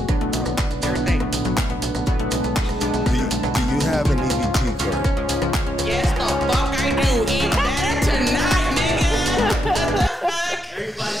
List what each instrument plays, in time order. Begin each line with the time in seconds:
Already playing: ambient pad F#4
0.09 analog synth bass B1, analog polysynth A2 D3 B3, synth pluck F#3, analog synth pad B3 D4 B4, analog synth lead D4, ambient pad D4, kick, cross-stick, closed hi-hat, maracas
0.21 analog synth bass B1, synth pluck A3, closed hi-hat
0.33 analog synth bass B1, open hi-hat, maracas
0.45 analog synth bass B1, ambient pad B4, cross-stick, closed hi-hat, maracas
0.58 analog synth bass B1, synth pluck B3, kick, clap, closed hi-hat, maracas
0.71 analog synth bass B1, closed hi-hat, maracas
0.82 analog synth bass B1, analog polysynth A2 D3 B3, synth pluck D4, cross-stick, open hi-hat, maracas
0.95 analog synth bass B1, closed hi-hat, maracas
1.08 analog synth bass A1, synth pluck B3, kick, closed hi-hat, maracas
1.20 analog synth bass B1, synth pluck A3, cross-stick, closed hi-hat
1.33 analog synth bass B1, open hi-hat, maracas
1.45 analog synth bass B1, synth pluck F#3, closed hi-hat, maracas
1.57 analog synth bass B1, synth pluck A3, kick, cross-stick, clap, closed hi-hat, maracas
1.65 ambient pad A5
1.70 analog synth bass B1, synth pluck B3, closed hi-hat
1.82 analog synth bass B1, open hi-hat, maracas
1.95 analog synth bass B1, cross-stick, closed hi-hat, maracas
2.06 analog synth bass B1, analog polysynth A2 D3 B3, synth pluck F#3, analog synth pad A5, kick, closed hi-hat, maracas
2.19 analog synth bass B1, synth pluck A3, closed hi-hat
2.31 analog synth bass B1, analog synth lead G#3, cross-stick, open hi-hat, maracas
2.44 analog synth bass B1, closed hi-hat, maracas
2.56 analog synth bass B1, synth pluck B3, kick, clap, closed hi-hat, maracas
2.69 analog synth bass B1, cross-stick, closed hi-hat, maracas
2.81 analog synth bass B1, analog polysynth A2 D3 B3, synth pluck D4, open hi-hat, maracas
2.94 analog synth bass B1, closed hi-hat, maracas
3.06 analog synth bass A1, synth pluck B3, kick, cross-stick, closed hi-hat, maracas
3.19 analog synth bass B1, synth pluck A3, closed hi-hat
3.31 analog synth bass B1, open hi-hat, maracas
3.43 analog synth bass B1, synth pluck F#3, cross-stick, closed hi-hat, maracas
3.56 analog synth bass B1, synth pluck A3, kick, clap, closed hi-hat, maracas
3.68 analog synth bass B1, synth pluck B3, closed hi-hat
3.80 analog synth bass B1, cross-stick, open hi-hat, maracas
3.93 analog synth bass B1, closed hi-hat, maracas
4.05 analog synth bass C#2, analog polysynth G#2 F3 C#4, synth pluck F3, analog synth pad G#3 F4 C#5, analog synth lead F4, ambient pad F4, kick, closed hi-hat, maracas
4.18 analog synth bass C#2, synth pluck G#3, closed hi-hat
4.30 analog synth bass C#2, cross-stick, open hi-hat, maracas
4.43 analog synth bass C#2, ambient pad C#5, closed hi-hat, maracas
4.55 analog synth bass C#2, synth pluck C#4, kick, clap, closed hi-hat, maracas
4.67 analog synth bass C#2, cross-stick, closed hi-hat, maracas
4.79 analog synth bass C#2, analog polysynth G#2 F3 C#4, synth pluck F4, open hi-hat, maracas
4.92 analog synth bass C#2, ambient pad G#5, closed hi-hat, maracas
5.04 analog synth bass B1, synth pluck C#4, kick, cross-stick, closed hi-hat, maracas
5.17 analog synth bass C#2, synth pluck G#3, closed hi-hat
5.29 analog synth bass C#2, open hi-hat, maracas
5.42 analog synth bass C#2, synth pluck F3, cross-stick, closed hi-hat, maracas
5.54 analog synth bass C#2, synth pluck G#3, kick, clap, closed hi-hat, maracas
5.67 analog synth bass C#2, synth pluck C#4, closed hi-hat
5.79 analog synth bass C#2, cross-stick, open hi-hat, maracas
5.91 analog synth bass C#2, closed hi-hat, maracas
6.03 analog synth bass C#2, analog polysynth G#2 F3 C#4, synth pluck F3, kick, closed hi-hat, maracas
6.16 analog synth bass C#2, synth pluck G#3, cross-stick, closed hi-hat
6.28 analog synth bass C#2, analog synth lead C#4, open hi-hat, maracas
6.41 analog synth bass C#2, closed hi-hat, maracas
6.53 synth pluck C#4, kick, cross-stick, clap, closed hi-hat, maracas
6.66 analog synth bass C#2, closed hi-hat, maracas
6.78 analog synth bass C#2, analog polysynth G#2 F3 C#4, synth pluck F4, open hi-hat, maracas
6.91 analog synth bass C#2, cross-stick, closed hi-hat, maracas
7.03 analog synth bass B1, synth pluck C#4, kick, closed hi-hat, maracas
7.15 analog synth bass C#2, synth pluck G#3, closed hi-hat
7.28 analog synth bass C#2, cross-stick, open hi-hat, maracas
7.40 analog synth bass C#2, synth pluck F3, closed hi-hat, maracas
7.52 synth pluck G#3, kick, clap, closed hi-hat, maracas
7.65 analog synth bass C#2, synth pluck C#4, cross-stick, closed hi-hat
7.77 analog synth bass C#2, open hi-hat, maracas
7.90 analog synth bass C#2, closed hi-hat, maracas
8.02 analog synth bass G#1, analog polysynth B2 G#3 D4, synth pluck G#3, analog synth lead D4, ambient pad D4, analog synth pad D4 B4, kick, cross-stick, closed hi-hat, maracas
8.14 analog synth bass G#1, synth pluck B3, closed hi-hat
8.27 analog synth bass G#1, open hi-hat, maracas
8.39 analog synth bass G#1, cross-stick, closed hi-hat, maracas
8.48 analog synth bass G#1, synth pluck D4, ambient pad B4, kick, clap, closed hi-hat, maracas
8.64 analog synth bass G#1, closed hi-hat, maracas
8.76 analog synth bass G#1, analog polysynth B2 G#3 D4, synth pluck G#4, cross-stick, open hi-hat, maracas
8.89 analog synth bass G#1, closed hi-hat, maracas
9.01 synth pluck D4, kick, closed hi-hat, maracas
9.14 analog synth bass G#1, synth pluck B3, cross-stick, closed hi-hat
9.26 analog synth bass G#1, open hi-hat, maracas
9.38 analog synth bass G#1, synth pluck G#3, closed hi-hat, maracas
9.50 analog synth bass G#1, synth pluck B3, kick, cross-stick, clap, closed hi-hat, maracas
9.63 analog synth bass G#1, synth pluck D4, closed hi-hat
9.75 analog synth bass G#1, open hi-hat, maracas
9.88 analog synth bass G#1, cross-stick, closed hi-hat, maracas
10.00 analog synth bass G#1, analog polysynth B2 G#3 D4, synth pluck G#3, kick, closed hi-hat, maracas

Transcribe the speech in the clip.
her own everything. Do you, do you have an EBT card? Yes, the fuck I do. Eat better tonight, nigga. What the fuck?